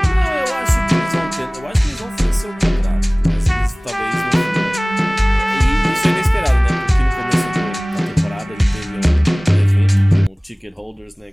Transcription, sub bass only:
X:1
M:4/4
L:1/8
Q:1/4=70
K:G
V:1 name="Sub bass" clef=bass
A,,, z4 E,,, E,,,2 | G,,, z3 G,,, D,,, z B,,, | G,,, z4 D,, G,,2 |]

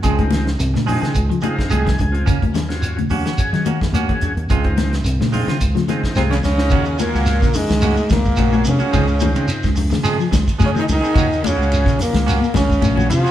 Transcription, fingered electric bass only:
X:1
M:4/4
L:1/16
Q:"Swing 16ths" 1/4=108
K:Ebdor
V:1 name="Fingered electric bass" clef=bass
D,,4 C,, B,,2 D, D,, D,2 z C,,2 D,,2 | E,,6 E,, z2 E,3 E,, z E,, E,, | D,,4 C,, B,,2 D, D,, D,2 z C,,2 D,,2 | E,,3 D,,2 B,,, z D,,2 z D,,2 B,,,2 C, z |
D,,3 D, z D,,2 D,2 z D,, z D, z D,, z | E,,3 D,,2 B,,, z D,,2 z D,,2 B,,,2 C, z |]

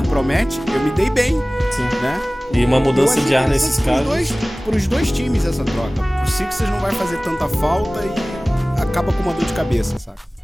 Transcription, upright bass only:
X:1
M:4/4
L:1/16
Q:"Swing 16ths" 1/4=96
K:F#m
V:1 name="Upright bass" clef=bass
F,,,2 z4 G,,,6 z4 | F,,,2 z4 B,,,4 A,,,2 z2 C,,2 | F,,,6 C,,2 z2 A,,,2 z3 A,,, | D,,2 z4 =C,,2 =G,,,2 z2 A,,,2 E,,,2 |]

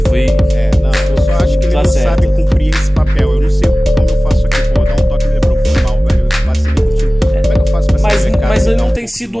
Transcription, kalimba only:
X:1
M:4/4
L:1/8
Q:1/4=134
K:Gdor
V:1 name="Kalimba"
c d3 c d c2 | c B4- B A z | c d3 c d c2 | c B4- B A z |
c d3 c d c2 |]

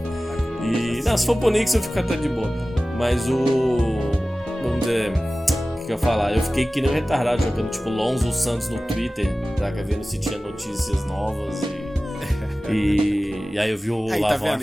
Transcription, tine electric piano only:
X:1
M:4/4
L:1/16
Q:"Swing 16ths" 1/4=88
K:B
V:1 name="Tine electric piano"
[E,B,Gc]2 z [E,B,Gc]2 z [B,,B,Ad]3 z [D,B,Acd]3 z [B,,B,Ad]2 | [E,B,=Gc]2 z [E,B,Gc]2 z [E,B,Gc]2 z2 [F,E^GAd]4 [E,EGc]2 | [E,EGc]2 z [E,EGc]2 [E,EGc]2 z [F,EGB]2 z [F,EGB]2 z3 | [B,FAd]2 z [B,FAd] z2 [A,=D^E=G]2 [=A,=EFc]6 z2 |
z3 [C,B,=D^E]2 z [C,B,E=d]2 [=EFA]6 z2 |]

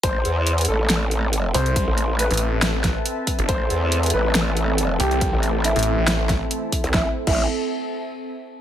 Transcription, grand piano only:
X:1
M:4/4
L:1/16
Q:"Swing 16ths" 1/4=139
K:Am
V:1 name="Grand piano"
c4- c z A6- A z c2- | c3 z B8- B3 z | c4- c z B6- B z G2- | G3 z E8- E3 z |
E z2 E2 z8 z3 |]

